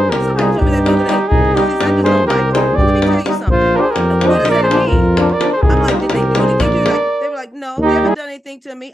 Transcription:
Already playing: G2 G#4 C5
0.10 G4 A#4, davul high
0.15 C2
0.35 F4 G#4, davul high
0.40 G3 D#4
0.58 D#4 G4, davul low
0.63 G2
0.86 G3 D#4, davul high
0.97 davul high
1.08 G3 D#4, davul high
1.28 D#4 G#4, davul low
1.33 C2
1.45 davul high
1.54 G3 D#4 G4, davul high
1.81 G2, davul high
2.03 G3 D#4 G#4 C5, davul high
2.18 davul high
2.26 C2 G4 A#4, davul high
2.52 G3 D#4 G#4 C5, davul high
2.75 G2 G4 D5, davul low
3.02 G3 D#4, davul high
3.13 davul high
3.26 G3 D#4, davul high
3.47 A#1 C5, davul low
3.52 F4
3.61 davul high
3.74 F3 D4 A#4
3.80 G4 G#4 C5
3.91 G4 A#4
3.96 F2, davul high
4.21 F3 D4, davul high
4.27 C5 D#5
4.34 davul high
4.45 A#1, davul high
4.49 A#4 D5
4.63 G#4 C5
4.69 F3 D4, davul high
4.85 F4 A#4
4.92 F2, davul low
5.17 F3 D4, davul high
5.30 A#4 D5, davul high
5.39 F3 D4, davul high
5.53 G#4 C5
5.62 C2 D#4 G#4, davul low
5.77 davul high
5.88 G3 D#4 G4, davul high
5.95 D4 F4
6.00 D#4 G4, davul high
6.10 C2 A#4, davul high
6.14 G4
6.23 davul high
6.35 G3 D#4 C5, davul high
6.40 G#4
6.48 davul high
6.60 A#1 A#4 D5, davul high, davul low
6.72 davul high
6.84 G#3, davul high
6.88 D4
6.97 davul high
7.78 D#2
7.83 D#4 G4
8.03 G3 D#4
8.07 E4 G#4

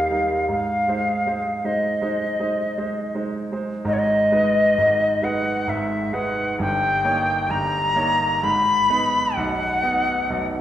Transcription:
Already playing: D#2 G3 D#4 A#4 F5
0.11 G3 D#4 A#4
0.48 G#2 F5
0.88 G#3 D#4 C5
1.27 G#3 D#4 C5
1.64 G#3 D#4 C5 D#5
2.02 G#3 D#4 C5
2.40 G#3 D#4 C5
2.78 G#3 D#4 C5
3.15 G#3 D#4 C5
3.52 G#3 D#4 C5
3.85 G#1 G#2 D#5
3.93 C#5
3.98 D#5
4.32 G#3 D#4 B4
4.78 G#1 G#2
5.22 G#3 D#4 B4 F#5
5.67 G#1 G#2 E5
6.13 G#3 D#4 B4 F#5
6.59 G1 G2 G5
7.04 A#3 D#4 C#5
7.49 G1 G2 A#5
7.96 A#3 D#4 C#5
8.43 G#1 G#2 B5
8.90 B3 D#4 B4
9.35 B0 B1 F#5
9.83 B3 D#4 B4
10.30 B0 B1

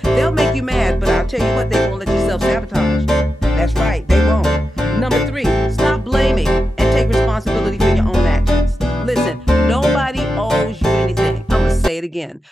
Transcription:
0.03 A1 E3 G3 C4 E4 A4
0.37 E3 G3 C4 E4 A4
0.70 E1 E3 G3 C4 E4 A4
1.05 E3 G3 C4 E4 A4
1.38 A1 E3 G3 C4 E4 A4
1.73 E3 G3 C4 E4 A4
2.06 E1 E3 G3 C4 E4 A4
2.41 E3 G3 C4 E4 A4
2.74 D2 D3 F3 C4 D4 A4
3.08 D3 F3 C4 D4 A4
3.41 A1 D3 F3 C4 D4 A4
3.76 D3 F3 C4 D4 A4
4.09 D2 D3 F3 C4 D4 A4
4.44 D3 F3 C4 D4 A4
4.76 A1 D3 F3 C4 D4 A4
5.11 D3 F3 C4 D4 A4
5.44 A1 E3 G3 C4 E4 A4
5.78 E3 G3 C4 E4 A4
6.12 E1 E3 G3 C4 E4 A4
6.45 E3 G3 C4 E4 A4
6.79 A1 E3 G3 C4 E4 A4
7.12 E3 G3 C4 E4 A4
7.46 G1 E3 G3 C4 E4 A4
7.79 F1 E3 G3 C4 E4 A4
8.13 E1 E3 B3 D4 G#4
8.47 E3 B3 D4 G#4
8.80 B1 E3 B3 D4 G#4
9.16 E3 B3 D4 G#4
9.47 D2 D3 F3 C4 D4 A4
9.82 D3 F3 C4 D4 A4
10.15 A1 D3 F3 C4 D4 A4
10.50 D3 F3 C4 D4 A4
10.81 A1 E3 G3 C4 E4 A4
11.17 E3 G3 C4 E4 A4
11.49 E1 E3 G3 C4 E4 A4
11.84 E3 G3 C4 E4 A4

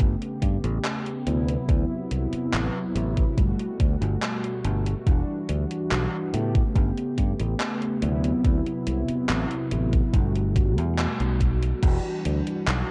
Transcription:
Already playing: C#3 A3 B3 G4
0.00 G1, kick, closed hi-hat
0.22 closed hi-hat
0.42 G2, kick, closed hi-hat
0.64 A1, closed hi-hat
0.84 clap, closed hi-hat
1.06 closed hi-hat
1.25 D2 C3 F#3 B3 E4, closed hi-hat
1.48 closed hi-hat
1.69 D2, kick, closed hi-hat
2.11 C2, closed hi-hat
2.33 muted fingered electric bass stroke, closed hi-hat
2.53 A1, clap, closed hi-hat
2.95 A1, closed hi-hat
3.17 kick, closed hi-hat
3.36 G1 B2 G3 A3 F#4, kick, closed hi-hat
3.59 closed hi-hat
3.80 D2, kick, closed hi-hat
4.01 G1, closed hi-hat
4.22 clap, closed hi-hat
4.44 closed hi-hat
4.65 G1, closed hi-hat
4.86 closed hi-hat
5.05 E1 E3 G3 D4 F#4, kick, closed hi-hat
5.49 D2, closed hi-hat
5.71 closed hi-hat
5.91 B1, clap, closed hi-hat
6.32 A2 C#3 A3 B3 G4, closed hi-hat
6.55 kick, closed hi-hat
6.76 G1, kick, closed hi-hat
6.97 closed hi-hat
7.18 G2, kick, closed hi-hat
7.40 A1, closed hi-hat
7.60 clap, closed hi-hat
7.82 closed hi-hat
8.01 D2 C3 F#3 B3 E4, closed hi-hat
8.24 closed hi-hat
8.45 D2, kick, closed hi-hat
8.66 closed hi-hat
8.87 C2, closed hi-hat
9.09 muted fingered electric bass stroke, closed hi-hat
9.29 A1, clap, closed hi-hat
9.51 closed hi-hat
9.71 A1, closed hi-hat
9.93 kick, closed hi-hat
10.13 G1 B2 G3 A3 F#4, kick, closed hi-hat
10.36 closed hi-hat
10.56 kick, closed hi-hat
10.78 E2, closed hi-hat
10.98 clap, closed hi-hat
11.20 B1, closed hi-hat
11.40 kick, closed hi-hat
11.63 closed hi-hat
11.81 E1 E3 G3 D4 F#4, kick, closed hi-hat, crash
12.25 D2, closed hi-hat
12.47 closed hi-hat
12.67 B1, clap, closed hi-hat

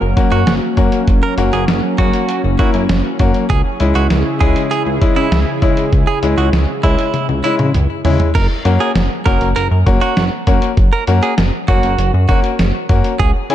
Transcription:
Already playing: F#3 A#3 C#4
0.01 F#1
0.17 A#3 C#4 F#4, kick, closed hi-hat
0.32 F#2 F#4, closed hi-hat
0.47 F#1, snare, closed hi-hat
0.77 F#2 A#3 C#4 F#4, kick, closed hi-hat
0.92 closed hi-hat
1.08 F#1, kick, closed hi-hat
1.23 A#4
1.38 F#1 A#3 C#4 F#4, closed hi-hat
1.53 F#1 G#4, closed hi-hat
1.68 F#1, snare, closed hi-hat
1.98 F#1 A#3 C#4 F#4, kick, closed hi-hat
2.13 closed hi-hat
2.29 closed hi-hat
2.44 F#1
2.59 A#3 C#4 E4 F#4, kick, closed hi-hat
2.74 F#2, closed hi-hat
2.89 F#1, snare, closed hi-hat
3.19 F#2 A#3 C#4 F#4, kick, closed hi-hat
3.34 closed hi-hat
3.50 C#2 C#3 E4 G#4, kick, closed hi-hat
3.80 C#2 G#3 C#4 E4, closed hi-hat
3.95 C#2 F#4, closed hi-hat
4.10 C#2, snare, closed hi-hat
4.41 C#2 G#3 C#4 E4 G#4, kick, closed hi-hat
4.56 closed hi-hat
4.71 G#4, closed hi-hat
4.86 C#2
5.01 G#3 C#4 E4, kick, closed hi-hat
5.16 C#3 E4, closed hi-hat
5.32 C#2, snare, closed hi-hat
5.62 C#3 G#3 C#4 E4, kick, closed hi-hat
5.77 closed hi-hat
5.93 C#2, kick, closed hi-hat
6.07 G#4
6.23 C#2 G#3 C#4 E4, closed hi-hat
6.38 C#2 F#4, closed hi-hat
6.53 C#2, snare, closed hi-hat
6.83 C#2 G#3 C#4 E4, kick, closed hi-hat
6.99 closed hi-hat
7.14 closed hi-hat, high tom
7.29 C#2, high tom
7.44 G#3 C#4 E4, closed hi-hat
7.59 C#3, closed hi-hat, mid tom
7.74 C#2, closed hi-hat, mid tom
8.05 C#3 G#3 C#4 E4, floor tom, open hi-hat
8.20 closed hi-hat, floor tom
8.35 F#1 A#4, kick, closed hi-hat, crash
8.65 F#2 A#3 C#4 F#4, closed hi-hat
8.80 G#4, closed hi-hat
8.95 F#1, snare, closed hi-hat
9.26 F#1 A#3 C#4 F#4 A#4, kick, closed hi-hat
9.41 F#1, closed hi-hat
9.56 F#1 A#4, closed hi-hat
9.71 F#2
9.86 F#1 A#3 C#4 F#4, kick, closed hi-hat
10.01 F#4, closed hi-hat
10.17 F#1, snare, closed hi-hat
10.47 F#2 A#3 C#4 F#4, kick, closed hi-hat
10.62 closed hi-hat
10.77 F#1, kick, closed hi-hat
10.93 A#4
11.07 F#2 A#3 C#4 F#4, closed hi-hat
11.23 G#4, closed hi-hat
11.38 F#1, snare, closed hi-hat
11.68 F#1 A#3 C#4 F#4, kick, closed hi-hat
11.83 F#1, closed hi-hat
11.98 F#1, closed hi-hat
12.14 F#2
12.29 F#1 A#3 C#4 F#4, kick, closed hi-hat
12.44 closed hi-hat
12.59 F#1, snare, closed hi-hat
12.89 F#2 A#3 C#4 F#4, kick, closed hi-hat
13.04 closed hi-hat
13.20 C#2 G#4, kick, closed hi-hat
13.50 C#3 C#4 E4 G#4, closed hi-hat

